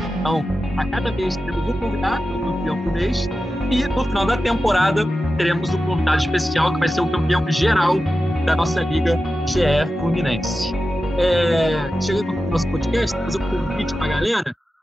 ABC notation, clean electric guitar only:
X:1
M:4/4
L:1/8
Q:1/4=101
K:Gb
V:1 name="Clean electric guitar"
G,, B, D B D B D B | G,, B, D B D B D B | E, B, D G D G D G | E, B, D G D G D G |
G,, B, D B D B D B | G,, B, D B D B D B |]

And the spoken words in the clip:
Então, a cada mês temos um convidado, que é o campeão do mês, e no final da temporada teremos um convidado especial, que vai ser o campeão geral da nossa liga GE Fluminense. É, chegando no nosso podcast, fazer um convite para a galera.